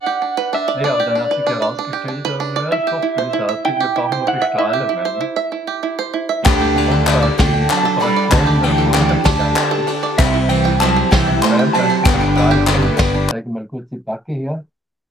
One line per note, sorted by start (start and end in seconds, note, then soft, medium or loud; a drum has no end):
0.00 0.21 D4 medium
0.00 0.38 D5 medium
0.00 0.54 F#5 loud
0.06 0.69 G4 medium
0.22 0.52 D4 medium
0.37 1.00 B4 loud
0.53 0.83 D4 medium
0.53 0.85 E5 medium
0.68 1.31 D5 medium
0.84 1.14 D4 medium
0.84 1.51 D5 loud
1.00 1.62 G4 medium
1.15 1.45 D4 medium
1.31 1.94 B4 medium
1.47 1.77 D4 medium
1.62 2.25 D5 medium
1.79 2.07 D4 medium
1.93 2.56 G4 medium
2.08 2.39 D4 medium
2.25 2.72 B4 loud
2.40 2.71 D4 medium
2.56 2.72 D5 medium
2.72 3.01 E4 medium
2.72 3.65 E5 loud
2.87 3.49 G4 medium
3.02 3.32 E4 medium
3.18 3.81 C5 medium
3.33 3.64 E4 medium
3.49 4.11 E5 medium
3.65 3.95 E4 medium
3.65 4.28 G5 loud
3.80 4.43 G4 medium
3.96 4.26 E4 medium
4.12 4.74 C5 loud
4.27 4.57 E4 medium
4.27 4.58 F#5 loud
4.42 5.05 E5 medium
4.58 4.88 E4 medium
4.58 5.24 E5 loud
4.73 5.36 G4 medium
4.89 5.19 E4 medium
5.05 5.67 C5 medium
5.21 5.51 E4 medium
5.36 5.99 E5 medium
5.52 5.82 E4 medium
5.67 6.30 G4 medium
5.83 6.12 E4 medium
5.99 6.45 C5 medium
6.14 6.45 E4 medium
6.29 6.45 E5 medium
6.43 7.28 D2 medium
6.43 7.02 D3 loud
6.43 7.07 D3 medium
6.43 7.05 G3 medium
6.43 6.75 D4 medium
6.43 7.06 D4 medium
6.43 7.08 G4 loud
6.43 7.03 G5 loud
6.43 kick loud
6.43 clap medium
6.43 ride medium
6.47 7.08 A4 medium
6.61 7.23 G4 medium
6.76 7.06 D4 medium
6.76 ride medium
6.92 7.54 A4 loud
6.92 clap soft
7.06 7.38 G3 medium
7.06 7.38 D4 medium
7.06 7.37 D4 medium
7.06 7.39 G4 medium
7.06 7.37 A4 medium
7.06 clap loud
7.06 ride medium
7.23 7.85 D5 medium
7.38 7.66 D2 loud
7.38 7.68 D3 medium
7.38 8.01 D3 medium
7.38 8.01 D4 medium
7.38 7.53 D4 medium
7.38 7.99 A4 medium
7.38 7.71 G5 loud
7.38 kick medium
7.38 snare loud
7.38 ride medium
7.54 7.69 G5 medium
7.70 7.99 F#3 medium
7.70 8.00 D4 medium
7.70 8.00 A5 loud
7.70 clap loud
7.70 ride medium
7.85 8.47 A4 loud
8.00 8.31 G3 medium
8.00 8.31 D4 medium
8.00 8.31 G4 medium
8.00 8.31 A4 medium
8.00 8.33 B5 medium
8.00 clap soft
8.00 ride medium
8.16 8.79 D5 medium
8.16 clap soft
8.31 9.15 D2 medium
8.31 8.94 D3 medium
8.31 8.61 D3 medium
8.31 8.93 G3 medium
8.31 8.62 D4 loud
8.31 8.93 D4 medium
8.31 8.95 G4 loud
8.31 8.95 A4 loud
8.31 8.63 A5 loud
8.31 kick loud
8.31 clap loud
8.31 ride medium
8.47 9.09 G4 medium
8.63 8.93 E3 medium
8.63 8.93 D4 medium
8.63 8.92 G5 medium
8.63 ride medium
8.78 9.41 A4 medium
8.78 clap soft
8.93 9.24 E3 medium
8.93 9.25 G3 medium
8.93 9.24 D4 medium
8.93 9.24 G4 medium
8.93 9.23 A4 medium
8.93 9.25 G5 medium
8.93 clap loud
8.93 ride medium
9.09 9.72 D5 medium
9.24 9.53 D2 medium
9.24 9.91 D3 medium
9.24 9.88 D3 medium
9.24 9.91 G3 medium
9.24 9.55 D4 loud
9.24 9.88 D4 medium
9.24 9.89 G4 medium
9.24 9.86 A4 medium
9.24 9.91 A5 loud
9.24 kick medium
9.24 snare loud
9.24 ride medium
9.40 10.03 G4 medium
9.56 9.86 D4 medium
9.56 clap loud
9.56 ride medium
9.71 10.18 A4 loud
9.87 10.18 D4 medium
9.87 10.19 D4 medium
9.87 10.19 G4 medium
9.87 10.19 A4 medium
9.87 clap soft
9.87 ride medium
10.03 10.19 D5 medium
10.03 clap soft
10.17 11.02 C2 loud
10.17 10.47 C3 medium
10.17 10.81 C3 medium
10.17 11.12 G3 medium
10.17 10.49 C4 medium
10.17 10.79 C4 loud
10.17 10.81 E4 loud
10.17 11.11 G4 medium
10.17 10.47 E5 loud
10.17 kick loud
10.17 clap loud
10.17 ride medium
10.34 10.96 E4 medium
10.48 10.78 E3 medium
10.48 10.80 C4 medium
10.48 10.80 G5 loud
10.48 ride medium
10.65 11.28 G5 medium
10.65 clap soft
10.80 11.10 F#3 medium
10.80 11.11 C4 medium
10.80 11.10 E4 medium
10.80 11.09 A5 loud
10.80 clap loud
10.80 ride medium
10.96 11.59 C5 medium
11.10 11.40 C2 loud
11.10 11.75 C3 medium
11.10 11.40 E3 medium
11.10 12.05 G3 medium
11.10 11.74 C4 medium
11.10 11.42 C4 medium
11.10 11.73 E4 medium
11.10 12.06 G4 medium
11.10 11.42 G5 loud
11.10 kick medium
11.10 snare loud
11.10 ride medium
11.27 11.90 E4 medium
11.41 11.71 A3 medium
11.41 11.74 C4 medium
11.41 11.72 C6 loud
11.41 clap loud
11.41 ride medium
11.59 12.06 G5 loud
11.73 12.03 F#3 medium
11.73 12.06 C4 medium
11.73 12.05 E4 medium
11.73 12.06 A5 loud
11.73 clap soft
11.73 ride medium
11.77 12.06 C4 medium
11.90 12.05 C5 medium
11.90 clap soft
12.04 12.89 G1 loud
12.04 12.68 G2 medium
12.04 12.68 D3 medium
12.04 13.27 D3 medium
12.04 12.65 G3 medium
12.04 12.34 B3 medium
12.04 12.66 B3 medium
12.04 12.67 D4 medium
12.04 12.69 G4 loud
12.04 13.26 G5 medium
12.04 kick loud
12.04 clap loud
12.04 ride medium
12.21 12.82 D4 medium
12.21 clap soft
12.36 12.66 B3 medium
12.36 ride medium
12.51 13.14 G4 medium
12.51 clap soft
12.66 12.97 G3 medium
12.66 12.97 B3 medium
12.66 12.98 B3 medium
12.66 12.96 D4 medium
12.66 12.96 G4 medium
12.66 clap loud
12.66 ride medium
12.82 13.31 B4 medium
12.82 clap soft
12.97 13.27 G1 medium
12.97 13.31 G2 medium
12.97 13.31 D3 medium
12.97 13.31 G3 medium
12.97 13.31 B3 medium
12.97 13.29 B3 medium
12.97 13.31 D4 medium
12.97 13.31 G4 medium
12.97 kick medium
12.97 snare loud
12.97 clap soft
12.97 ride medium
13.14 13.31 D4 medium